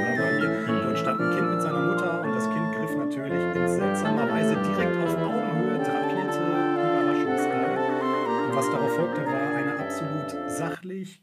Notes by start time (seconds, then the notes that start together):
Already playing: G2 G5 A#6
0.04 A#3 G4
0.16 A2 E3 C#4 E5 A6
0.30 A3 E4
0.41 E3 C#4 F6
0.55 A3 E4
0.68 A2 E3 C#4 C#5 E6
0.80 A3 E4
0.93 E3 C#4 E5
1.05 A3 E4
1.18 A#2 F3 D4 D5 F6
1.44 E6
1.70 F3 D4 F5 D6
1.97 C6
2.23 A2 A3 E4 A5 C#6
2.76 A3
2.90 D4
3.16 C#4 E5
3.29 F2 F3 F4 F5
3.54 F2 F3 F4 F5
3.78 G2 G3 G4 G5
4.05 A2 A3 A4 A5
4.17 A#2 A#3 A#4 A#5
4.29 A2 A3 A4 A5
4.54 G2 G3 G4 G5
4.79 F2 F3 F4 F5
5.04 E2 E3 E4 E5
5.16 E2 E3 E4 E5
5.28 D3 A3 A4 F5
5.53 A#3 F5
5.77 C#4 G4 A4 G5
6.03 A5
6.17 A#5
6.27 D4 F4 A4 A5
6.51 G5
6.76 D4 A4 F5
7.01 D5
7.25 C3 C4 A4 F#5
7.38 D4 F#4
7.50 C4 A4 A#4
7.63 D4 F#4
7.75 C4 A4 A5
7.88 D4 F#4
8.00 C4 A4 C6
8.13 D4 F#4
8.26 A#2 A#3 G4 A#5
8.38 D4 A#4
8.50 A#3 G4 C6
8.62 D4 A#4
8.74 A#3 G4 A#4 A#5
8.87 D4 A#4
9.00 A#3 G4 C5
9.13 D4 A#4
9.25 A#2 D4 G#4 D5 A#5
9.52 G#5
9.78 G2 C#4 A4 E5 G5
10.06 E5
10.32 F2 D4 A4 D5 F5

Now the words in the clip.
wahr? Weil mir mhm. dort stand ein Kind mit seiner Mutter und das Kind griff natürlich in seltsamer Weise direkt auf Augenhöhe drapierte Überraschungsei. Und was darauf folgte, war eine absolut sachlich